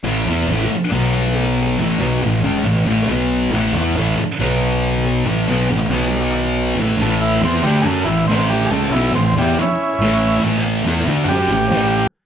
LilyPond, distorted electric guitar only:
\new Staff \with { instrumentName = "Distorted electric guitar" } { \clef bass \time 4/4 \key a \mixolydian \tempo 4 = 139 <a, e a>8 <e b e'>8 <a, e a>8 r8 <b, fis b>2 | <a, e a>8 <b, fis b>8 <a, e>8 <cis gis cis'>8 <a, e>8 <a, e a>8 <b, fis b>4 | <a, e a>8 <e b e'>8 <a, e a>8 r8 <b, fis b>2 | <a, e a>8 <b, fis b>8 <a, e>8 <b, fis b>2 <a, e a>8 |
<a, e a>4 <e b e'>8 <d a d'>8 <fis cis' fis'>8 <a, e>8 <a, e a>4 | <cis gis cis'>8 <b, fis b>8 <a, e>8 <e b e'>8 r4 <a, e a>4 | <a, e a>4 <e b e'>8 <d a d'>8 <fis cis' fis'>8 <a, e>8 <a, e a>4 | }